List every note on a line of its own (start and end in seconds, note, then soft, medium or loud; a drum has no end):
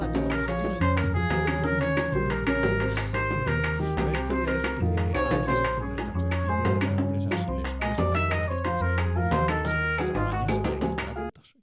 0.00 0.74 A#1 medium
0.00 0.10 D#3 medium
0.00 0.11 D#4 medium
0.00 0.33 D#4 medium
0.00 0.11 F4 medium
0.14 0.41 C#3 medium
0.14 0.41 C#4 medium
0.14 0.41 C#5 medium
0.14 high bongo soft
0.14 low timbale medium
0.30 0.47 A#4 medium
0.30 high bongo medium
0.30 high timbale medium
0.30 claves medium
0.48 0.75 F3 medium
0.48 0.75 F4 medium
0.48 0.75 G#4 medium
0.48 0.78 C#5 loud
0.48 high timbale medium
0.64 high bongo medium
0.64 low timbale medium
0.80 1.27 F2 medium
0.80 1.08 C#3 medium
0.80 1.08 C#4 medium
0.80 0.99 C5 medium
0.80 1.08 C#5 medium
0.80 high timbale medium
0.97 1.13 A#4 medium
0.97 high bongo medium
0.97 high timbale medium
0.97 claves medium
1.14 1.42 F3 medium
1.14 1.42 F4 medium
1.14 1.66 G#4 loud
1.14 1.42 G#4 medium
1.29 2.08 D#2 medium
1.29 high bongo medium
1.29 low bongo medium
1.29 high timbale medium
1.29 low timbale medium
1.47 1.61 C#3 medium
1.47 1.61 C#4 medium
1.47 1.61 C#5 medium
1.47 high timbale medium
1.47 claves medium
1.64 1.78 C#3 medium
1.64 1.78 C#4 medium
1.64 1.80 A#4 medium
1.64 1.78 C#5 medium
1.64 high bongo medium
1.80 2.08 C#3 medium
1.80 2.08 C#4 medium
1.80 2.15 C#5 medium
1.80 high bongo soft
1.80 high timbale medium
1.97 high bongo medium
1.97 high timbale medium
1.97 low timbale medium
1.97 claves medium
2.12 2.44 A#1 medium
2.12 2.42 G3 medium
2.12 2.42 G4 medium
2.12 2.42 A#4 medium
2.12 2.33 C5 medium
2.30 2.46 A#4 medium
2.30 high bongo medium
2.30 high timbale medium
2.47 2.62 A#1 medium
2.47 2.61 C#3 medium
2.47 2.61 C#4 medium
2.47 2.93 A#4 medium
2.47 2.61 C#5 medium
2.47 high bongo soft
2.47 high timbale medium
2.47 claves medium
2.63 3.41 G#1 loud
2.63 2.77 G3 medium
2.63 2.77 G4 medium
2.63 2.78 A#4 medium
2.63 high bongo medium
2.63 low bongo medium
2.63 low timbale medium
2.80 3.08 C3 medium
2.80 3.08 C4 medium
2.80 3.08 C5 medium
2.80 high bongo soft
2.80 high timbale medium
2.97 high bongo medium
2.97 high timbale loud
2.97 claves medium
3.13 3.41 D#3 medium
3.13 3.41 D#4 medium
3.13 3.41 G4 medium
3.13 3.49 C5 medium
3.13 high timbale medium
3.31 high bongo medium
3.31 low timbale medium
3.46 3.93 D#2 loud
3.46 3.74 C3 medium
3.46 3.74 C4 medium
3.46 3.80 A#4 medium
3.46 3.74 C5 medium
3.46 high timbale medium
3.64 high bongo medium
3.64 high timbale medium
3.64 claves medium
3.79 4.07 D#3 medium
3.79 4.07 D#4 medium
3.79 4.07 G4 medium
3.79 4.32 G4 medium
3.96 4.75 C2 loud
3.96 high bongo medium
3.96 low bongo medium
3.96 high timbale medium
3.96 low timbale medium
4.13 4.27 C3 medium
4.13 4.27 C4 medium
4.13 4.28 C5 medium
4.13 high timbale medium
4.13 claves medium
4.30 4.44 C3 medium
4.30 4.44 C4 medium
4.30 4.44 C5 medium
4.30 4.46 C5 medium
4.30 high bongo medium
4.47 4.75 C3 medium
4.47 4.75 C4 medium
4.47 4.78 A#4 medium
4.47 4.75 C5 medium
4.47 high bongo soft
4.47 high timbale medium
4.64 high bongo medium
4.64 high timbale loud
4.64 low timbale medium
4.64 claves medium
4.80 5.12 F2 loud
4.80 5.08 D#3 medium
4.80 5.08 D#4 medium
4.80 5.09 F4 medium
4.97 high bongo medium
4.97 high timbale medium
5.14 5.29 C2 medium
5.14 5.28 C3 loud
5.14 5.28 C4 medium
5.14 5.29 C5 medium
5.14 5.45 C#5 loud
5.14 high bongo soft
5.14 high timbale medium
5.14 claves medium
5.31 6.09 A#1 loud
5.31 5.45 D#3 medium
5.31 5.45 D#4 medium
5.31 5.45 F4 medium
5.31 high bongo medium
5.31 low bongo medium
5.31 high timbale loud
5.47 5.61 C#3 medium
5.47 5.62 C#4 medium
5.47 5.79 C5 medium
5.47 5.62 C#5 medium
5.47 high bongo soft
5.47 low timbale medium
5.64 high bongo medium
5.64 high timbale medium
5.64 claves medium
5.80 5.95 C#4 medium
5.80 6.33 G#4 medium
5.80 5.95 C#5 medium
5.80 5.96 C#6 medium
5.98 6.12 G#3 medium
5.98 6.12 G#4 medium
5.98 6.12 G#5 medium
5.98 high bongo medium
5.98 high timbale medium
5.98 low timbale medium
6.14 6.61 F2 loud
6.14 6.42 C#4 medium
6.14 6.42 C#5 medium
6.14 6.42 C#6 medium
6.31 6.49 C#5 medium
6.31 high bongo medium
6.31 high timbale medium
6.31 claves medium
6.48 6.76 G#3 medium
6.48 6.76 G#4 medium
6.48 6.81 C5 medium
6.48 6.76 G#5 medium
6.64 7.42 G2 medium
6.64 high bongo medium
6.64 low bongo medium
6.64 high timbale medium
6.64 low timbale medium
6.81 6.95 C#3 medium
6.81 6.96 C#4 medium
6.81 6.96 C#5 medium
6.81 high timbale medium
6.81 claves medium
6.98 7.26 C#3 medium
6.98 7.26 C#4 medium
6.98 7.26 C#5 medium
6.98 high bongo medium
7.15 high bongo soft
7.31 7.45 F3 medium
7.31 7.45 F4 medium
7.31 7.46 F5 medium
7.31 high bongo medium
7.31 high timbale loud
7.31 low timbale medium
7.31 claves medium
7.48 7.95 C2 loud
7.48 7.75 C4 medium
7.48 7.76 C5 medium
7.48 7.76 C6 medium
7.48 high bongo soft
7.64 high bongo medium
7.64 high timbale medium
7.81 8.09 G#3 medium
7.81 8.09 G#4 medium
7.81 8.00 D#5 medium
7.81 8.09 G#5 medium
7.81 high timbale medium
7.81 claves medium
7.98 8.76 F2 medium
7.98 8.14 D5 medium
7.98 high bongo medium
7.98 low bongo medium
7.98 low timbale medium
8.14 8.42 D#3 medium
8.14 8.43 D#4 medium
8.14 8.43 D#5 medium
8.14 8.33 E5 loud
8.14 high bongo soft
8.14 high timbale medium
8.31 8.49 D#5 loud
8.31 high bongo medium
8.31 high timbale medium
8.31 claves medium
8.48 8.62 C4 medium
8.48 8.62 C5 medium
8.48 8.66 C#5 medium
8.48 8.62 C6 medium
8.65 8.79 F3 medium
8.65 8.79 F4 medium
8.65 8.83 C5 medium
8.65 8.79 F5 medium
8.65 high bongo medium
8.65 high timbale medium
8.65 low timbale medium
8.80 9.28 F2 loud
8.80 9.09 C4 medium
8.80 9.01 A#4 medium
8.80 9.10 C5 medium
8.80 9.09 C6 medium
8.98 9.18 G#4 medium
8.98 high bongo medium
8.98 high timbale medium
8.98 claves medium
9.15 9.43 F3 medium
9.15 9.43 F4 medium
9.15 9.33 A#4 medium
9.15 9.43 F5 medium
9.31 10.09 D#2 medium
9.31 9.48 C5 medium
9.31 high bongo medium
9.31 low bongo medium
9.31 high timbale medium
9.31 low timbale medium
9.48 9.62 D#3 medium
9.48 9.62 D#4 medium
9.48 9.67 A4 medium
9.48 9.63 D#5 medium
9.48 high timbale medium
9.48 claves medium
9.65 9.92 D#3 medium
9.65 9.92 D#4 medium
9.65 10.00 A#4 loud
9.65 9.92 D#5 medium
9.65 high bongo medium
9.82 high bongo soft
9.98 10.12 F#3 medium
9.98 10.13 F#4 medium
9.98 10.18 G#4 medium
9.98 10.13 F#5 medium
9.98 high bongo medium
9.98 high timbale medium
9.98 claves medium
10.14 10.62 G#1 loud
10.14 10.42 D#4 medium
10.14 10.32 F4 medium
10.14 10.42 D#5 medium
10.14 10.43 D#6 medium
10.14 high bongo soft
10.14 high timbale medium
10.32 10.42 F#4 medium
10.32 high bongo medium
10.48 10.76 G#3 medium
10.48 10.76 G#4 medium
10.48 10.77 G#5 medium
10.48 high bongo medium
10.48 low timbale medium
10.48 claves medium
10.64 11.29 C#2 medium
10.64 high bongo loud
10.64 low timbale loud
10.81 11.09 G#3 medium
10.81 11.10 G#4 medium
10.81 11.10 G#5 medium
10.81 low bongo medium
10.81 low timbale medium
10.98 high bongo medium
10.98 high timbale loud
10.98 claves medium
11.15 11.29 F4 medium
11.15 11.29 G#4 medium
11.15 11.29 F5 medium
11.15 11.29 F6 medium